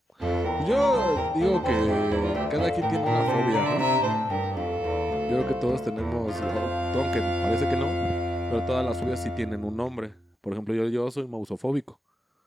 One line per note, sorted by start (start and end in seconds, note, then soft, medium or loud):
0.21 0.46 F2 medium
0.21 0.43 F2 medium
0.21 0.47 A4 medium
0.21 0.43 F5 medium
0.44 0.68 E2 medium
0.44 0.67 E2 soft
0.44 0.70 A#4 medium
0.44 0.70 G5 medium
0.68 0.91 D2 medium
0.68 0.91 D2 soft
0.68 0.80 C5 medium
0.68 0.81 A5 medium
0.81 0.85 D5 medium
0.81 0.94 A#5 medium
0.92 1.00 C2 medium
0.92 1.14 C4 soft
0.92 1.60 A4 soft
0.92 1.16 C5 medium
0.92 1.17 A5 medium
1.16 1.24 E2 medium
1.16 1.38 E2 medium
1.16 1.25 A#4 medium
1.16 1.39 G5 medium
1.40 1.63 D2 medium
1.40 1.62 D2 medium
1.40 1.52 A4 medium
1.40 1.45 F5 medium
1.52 1.57 C5 medium
1.52 1.58 A5 medium
1.63 1.87 E2 medium
1.63 1.85 E2 medium
1.63 2.31 C4 soft
1.63 2.31 G4 soft
1.63 1.87 C5 medium
1.63 1.69 G5 loud
1.86 1.96 F2 medium
1.86 2.09 F2 medium
1.86 2.13 G4 medium
1.86 2.10 E5 medium
2.11 2.34 E2 medium
2.11 2.32 E2 medium
2.11 2.23 E4 medium
2.11 2.16 C5 medium
2.22 2.35 F4 medium
2.22 2.34 D5 medium
2.33 2.43 D2 medium
2.33 2.55 D2 medium
2.33 3.01 A3 soft
2.33 3.01 D4 medium
2.33 2.43 G4 medium
2.33 2.58 E5 loud
2.57 2.65 F2 medium
2.57 2.79 F2 medium
2.57 2.68 A4 medium
2.57 2.80 F5 loud
2.81 3.04 A2 medium
2.81 3.03 A2 medium
2.81 2.87 A#4 medium
2.81 2.92 G5 loud
2.93 2.98 A4 medium
2.93 3.05 F5 medium
3.03 3.27 A#2 medium
3.03 3.75 D4 soft
3.03 3.30 A#4 medium
3.03 3.29 G5 loud
3.28 3.52 C3 medium
3.28 3.51 C3 medium
3.28 3.53 C5 medium
3.28 3.52 A5 loud
3.52 3.78 D3 medium
3.52 3.76 D3 medium
3.52 3.68 D5 medium
3.52 3.65 A#5 loud
3.66 3.77 E5 medium
3.66 3.77 C6 medium
3.77 4.02 C3 medium
3.77 4.01 C3 medium
3.77 4.53 C4 soft
3.77 4.53 E4 soft
3.77 4.02 E5 medium
3.77 4.04 A#5 loud
4.02 4.29 A2 medium
4.02 4.27 A2 medium
4.02 4.11 C5 medium
4.02 4.31 A5 medium
4.29 4.57 G2 medium
4.29 4.54 G2 medium
4.29 4.55 A#4 medium
4.29 4.55 G5 medium
4.55 4.82 F2 medium
4.55 4.81 F2 soft
4.55 5.95 A4 medium
4.55 5.95 F5 medium
4.83 5.12 E2 medium
4.83 5.09 E2 soft
5.11 5.39 D2 medium
5.11 5.37 D2 soft
5.39 5.47 C2 medium
5.39 5.66 A3 soft
5.39 5.66 C4 soft
5.39 6.25 F4 soft
5.68 5.76 D2 medium
5.68 5.95 D2 soft
5.97 6.27 E2 medium
5.97 6.25 E2 soft
6.27 9.35 F2 medium
6.27 9.36 F3 medium
6.27 9.35 F5 medium
6.35 9.43 A3 medium
6.42 9.50 C4 medium
6.49 9.57 F4 medium
6.56 9.64 C5 medium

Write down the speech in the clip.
Pues yo digo que cada quien tiene una fobia, ¿no? Yo creo que todos tenemos, aunque parece que no, pero todas las fobias sí tienen un nombre. Por ejemplo, yo, yo soy mausofóbico,